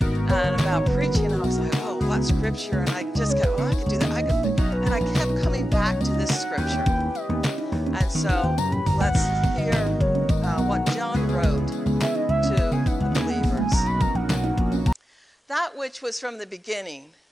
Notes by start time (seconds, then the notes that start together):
0.00 G#1 B3 D#4 F#4 A#4, kick, closed hi-hat, tambourine
0.15 closed hi-hat, tambourine
0.29 B3 C#5, kick, closed hi-hat, tambourine
0.44 F#1, closed hi-hat
0.58 G#1, snare, clap, closed hi-hat, tambourine
0.72 D#4, closed hi-hat
0.86 F#1 B4, kick, closed hi-hat
1.01 C#4, closed hi-hat
1.15 G#1 G#4, muted clean electric guitar stroke, kick, closed hi-hat, tambourine
1.29 closed hi-hat, tambourine
1.34 F#4
1.43 B1 B3, closed hi-hat, tambourine
1.58 D#4, closed hi-hat
1.72 D#4, snare, clap, closed hi-hat, tambourine
1.87 muted clean electric guitar stroke, closed hi-hat
2.00 C#2 B3 D#4 E4 G#4, open hi-hat, tambourine
2.15 B3, closed hi-hat
2.29 C#2 C#4, kick, closed hi-hat, tambourine
2.44 closed hi-hat, tambourine
2.58 muted clean electric guitar stroke, closed hi-hat, tambourine
2.72 C#2 B3, closed hi-hat
2.86 snare, clap, closed hi-hat, tambourine
3.01 D#4, closed hi-hat
3.15 C#2 D#5, muted clean electric guitar stroke, closed hi-hat
3.29 C#4 C#5, closed hi-hat
3.43 B4, muted slap bass stroke, muted clean electric guitar stroke, kick, closed hi-hat, tambourine
3.58 C#3 B3, closed hi-hat, tambourine
3.72 D#4 C#5, kick, closed hi-hat, tambourine
3.86 C#2, closed hi-hat
4.01 D#2 C#4 D#5, snare, clap, closed hi-hat, tambourine
4.15 closed hi-hat
4.29 A#1 E5, muted clean electric guitar stroke, kick, open hi-hat, tambourine
4.43 G#3 C#5, closed hi-hat, tambourine
4.57 B1 C#4 D#4 F#4 D#5 A#5, kick, closed hi-hat, tambourine
4.72 B4, closed hi-hat
4.86 B3, kick, closed hi-hat, tambourine
5.01 A#1, muted clean electric guitar stroke, closed hi-hat, tambourine
5.15 B1, snare, clap, closed hi-hat, tambourine
5.29 D#4, closed hi-hat
5.43 A#1, kick, closed hi-hat
5.58 C#4, closed hi-hat
5.72 B1 D#5, muted clean electric guitar stroke, kick, closed hi-hat, tambourine
5.86 C#5, closed hi-hat, tambourine
6.00 C#2 B3 D#5, closed hi-hat, tambourine
6.14 D#4, closed hi-hat
6.29 D#4 F#5, snare, clap, closed hi-hat, tambourine
6.43 muted clean electric guitar stroke, closed hi-hat
6.57 D#2 C#4 E4 F#4 B4 G5, open hi-hat, tambourine
6.65 G4
6.71 C#4, closed hi-hat, tambourine
6.86 D#2 D#4, kick, closed hi-hat, tambourine
7.00 closed hi-hat
7.15 D#5, muted clean electric guitar stroke, closed hi-hat, tambourine
7.29 D#2 B3, closed hi-hat
7.43 snare, clap, closed hi-hat, tambourine
7.58 D#4, closed hi-hat
7.72 D#2, muted clean electric guitar stroke, open hi-hat
7.86 C#4, closed hi-hat
8.01 muted slap bass stroke, kick, closed hi-hat, tambourine
8.15 D#3 B3, closed hi-hat, tambourine
8.29 D#4 F#5, kick, closed hi-hat, tambourine
8.43 D#2 G5, closed hi-hat
8.58 F#2 C#4 A#5, closed hi-hat, high tom, tambourine
8.72 B5, closed hi-hat, mid tom
8.86 G1 A#5, muted clean electric guitar stroke, mid tom, open hi-hat, tambourine
9.00 A#3 F#5, closed hi-hat, floor tom, tambourine
9.14 G#1 D#3 F#3 G#3 B3 D#4 F#4 A#4, kick, crash, tambourine
9.29 closed hi-hat, tambourine
9.43 B3, kick, closed hi-hat, tambourine
9.57 F#1 D#5, muted clean electric guitar stroke, closed hi-hat, tambourine
9.72 G#1, snare, clap, closed hi-hat, tambourine
9.86 D#4, closed hi-hat
10.00 F#1 C#5, kick, closed hi-hat
10.15 C#4, closed hi-hat
10.29 G#1 D#5, muted clean electric guitar stroke, kick, closed hi-hat, tambourine
10.43 F#5, closed hi-hat, tambourine
10.57 B1 B3, closed hi-hat, tambourine
10.72 D#4, closed hi-hat
10.86 D#4, snare, clap, closed hi-hat, tambourine
11.01 muted clean electric guitar stroke, closed hi-hat
11.14 C#2 C#3 E3 B3 C#4 E4 G#4, open hi-hat, tambourine
11.29 B3, closed hi-hat, tambourine
11.43 C#2 C#4, kick, closed hi-hat, tambourine
11.58 closed hi-hat
11.72 muted clean electric guitar stroke, closed hi-hat, tambourine
11.86 C#2 B3, closed hi-hat, tambourine
12.00 E5, snare, clap, closed hi-hat, tambourine
12.15 D#4 D#5, closed hi-hat
12.29 C#2 E5, closed hi-hat
12.43 C#4, closed hi-hat
12.57 muted slap bass stroke, kick, closed hi-hat, tambourine
12.72 C#3 B3 G#5, closed hi-hat, tambourine
12.86 D#4 F#5, kick, closed hi-hat, tambourine
13.00 C#2 F#5, closed hi-hat
13.15 D#2 C#4 G#5, snare, clap, closed hi-hat, tambourine
13.29 F#5, closed hi-hat
13.43 A#1, muted clean electric guitar stroke, kick, open hi-hat, tambourine
13.57 G#3 G#5, closed hi-hat
13.71 B1 B2 F#3 A#3 C#4 D#4 F#4 A#4 A#5, kick, closed hi-hat, tambourine
13.86 B5, closed hi-hat, tambourine
14.01 B3 A#5, kick, closed hi-hat, tambourine
14.15 A#1 F#5, muted clean electric guitar stroke, closed hi-hat
14.29 B1, snare, clap, closed hi-hat, tambourine
14.44 D#4, closed hi-hat
14.57 A#1, kick, closed hi-hat
14.72 C#4, closed hi-hat, tambourine
14.86 B1 A#5, muted clean electric guitar stroke, kick, closed hi-hat, tambourine